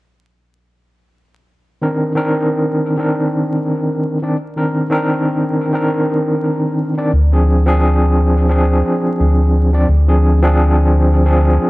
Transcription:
1.82 2.11 D#3 medium
1.82 2.11 C4 medium
1.82 2.12 D4 medium
1.82 2.12 A#4 medium
2.15 2.95 D#3 medium
2.15 2.96 C4 medium
2.15 2.96 D4 medium
2.15 2.96 A#4 medium
2.97 4.17 D#3 medium
2.97 4.18 C4 medium
2.97 4.18 D4 medium
2.97 4.19 A#4 medium
4.22 4.36 D#3 medium
4.22 4.36 C4 medium
4.22 4.36 D4 medium
4.22 4.36 D5 medium
4.56 4.86 D#3 medium
4.56 4.87 C4 medium
4.56 4.87 D4 medium
4.56 4.87 A#4 medium
4.90 5.70 D#3 medium
4.90 5.71 C4 medium
4.90 5.71 D4 medium
4.90 5.72 A#4 loud
5.73 6.93 D#3 medium
5.73 6.93 C4 medium
5.73 6.94 D4 medium
5.73 6.94 A#4 medium
6.97 7.10 D#3 medium
6.97 7.11 C4 medium
6.97 7.11 D4 medium
6.97 7.11 D5 medium
7.13 8.83 D2 loud
7.32 7.62 F3 medium
7.32 7.62 C4 medium
7.32 7.63 D4 medium
7.32 7.63 G#4 medium
7.66 8.46 F3 medium
7.66 8.47 C4 medium
7.66 8.47 D4 medium
7.66 8.48 G#4 loud
8.49 9.69 F3 medium
8.49 9.69 C4 medium
8.49 9.70 D4 medium
8.49 9.70 G#4 medium
9.20 9.86 D2 medium
9.73 9.87 F3 medium
9.73 9.87 C4 medium
9.73 9.87 D4 medium
9.73 9.88 D5 medium
9.88 11.58 D2 medium
10.08 10.38 F3 medium
10.08 10.38 C4 medium
10.08 10.38 D4 medium
10.08 10.39 G#4 medium
10.42 11.23 F3 medium
10.42 11.23 C4 medium
10.42 11.23 D4 medium
10.42 11.24 G#4 loud
11.26 11.70 F3 medium
11.26 11.70 C4 medium
11.26 11.70 D4 medium
11.26 11.70 G#4 medium

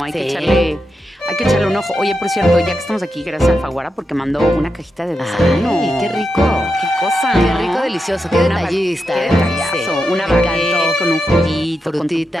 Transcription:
0.00 0.17 G5 medium
0.47 0.68 C2 medium
0.47 0.55 C3 medium
0.47 0.55 D#3 medium
0.47 0.56 G3 medium
0.47 0.67 C4 medium
0.47 0.56 C4 medium
0.47 0.67 D#4 medium
0.47 0.67 G4 medium
0.47 0.56 G4 medium
1.21 1.47 D5 medium
1.43 1.64 G1 loud
1.43 1.53 C3 medium
1.43 1.53 D#3 medium
1.43 1.53 G3 medium
1.43 1.64 C4 medium
1.43 1.53 C4 medium
1.43 1.64 D#4 medium
1.43 1.64 G4 medium
1.43 1.53 G4 medium
1.43 1.72 D#5 medium
1.70 1.95 F5 medium
1.94 2.17 G5 medium
2.18 2.44 G5 medium
2.41 2.62 F2 medium
2.41 2.51 C3 medium
2.41 2.51 F3 medium
2.41 2.62 A3 medium
2.41 2.51 A3 medium
2.41 2.62 C4 medium
2.41 2.51 C4 medium
2.41 2.62 F4 medium
2.41 2.51 F4 medium
2.41 2.68 F5 loud
2.67 2.92 D5 medium
2.90 3.39 C5 medium
3.39 3.60 C2 medium
3.39 3.49 C3 medium
3.39 3.49 F3 medium
3.39 3.60 A3 medium
3.39 3.49 A3 medium
3.39 3.60 C4 medium
3.39 3.49 C4 medium
3.39 3.60 F4 medium
3.39 3.49 F4 medium
4.14 4.39 G#1 soft
4.38 4.60 A#1 medium
4.38 4.47 F3 medium
4.38 4.59 A#3 medium
4.38 4.48 A#3 medium
4.38 4.60 D4 medium
4.38 4.48 D4 medium
4.38 4.60 F4 medium
4.38 4.48 F4 medium
5.14 5.41 C5 medium
5.38 5.59 F1 medium
5.38 5.47 F3 medium
5.38 5.47 A#3 medium
5.38 5.59 A#3 medium
5.38 5.48 D4 medium
5.38 5.60 D4 medium
5.38 5.48 F4 medium
5.38 5.60 F4 medium
5.38 5.62 D5 medium
5.63 6.15 F5 medium
6.14 8.08 G5 medium
6.36 6.57 D#2 medium
6.36 6.45 D#3 medium
6.36 6.57 A#3 medium
6.36 6.46 A#3 medium
6.36 6.57 D#4 medium
6.36 6.46 D#4 medium
6.36 6.57 F4 medium
6.36 6.46 F4 loud
7.33 7.54 A#1 loud
7.33 7.43 D#3 medium
7.33 7.55 A#3 medium
7.33 7.43 A#3 medium
7.33 7.55 D#4 medium
7.33 7.43 D#4 medium
7.33 7.55 F4 medium
7.33 7.43 F4 medium
8.08 8.30 D#2 soft
8.31 8.52 F2 medium
8.31 8.40 F3 medium
8.31 8.40 A#3 medium
8.31 8.52 A#3 medium
8.31 8.52 D4 medium
8.31 8.41 D4 medium
8.31 8.53 F4 medium
8.31 8.41 F4 loud
9.07 9.32 C5 medium
9.29 9.50 F2 loud
9.29 9.39 C3 medium
9.29 9.39 D#3 medium
9.29 9.51 A3 medium
9.29 9.39 A3 loud
9.29 9.39 C4 medium
9.29 9.51 D#4 medium
9.29 9.51 F4 medium
9.29 9.39 F4 medium
9.29 10.29 D5 medium
10.29 10.50 A#1 medium
10.29 10.38 F3 medium
10.29 10.38 A#3 medium
10.29 10.50 A#3 medium
10.29 10.50 D4 medium
10.29 10.38 D4 medium
10.29 10.50 F4 medium
10.29 10.39 F4 medium
10.29 11.66 D5 loud
11.28 11.50 F1 loud
11.28 11.38 F3 medium
11.28 11.38 A#3 medium
11.28 11.51 A#3 medium
11.28 11.38 D4 medium
11.28 11.51 D4 medium
11.28 11.39 F4 medium
11.28 11.51 F4 medium

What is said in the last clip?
Hay que echarle, hay que echarle un ojo. Oye, por cierto, ya que estamos aquí, gracias a Alfaguara, porque mandó una cajita de desayuno. Ay, qué rico. Qué cosa, Qué ¿no? rico, delicioso, qué Una detallista. Qué detallazo. Sí, una baguette encantó. con un juguito, Frutita.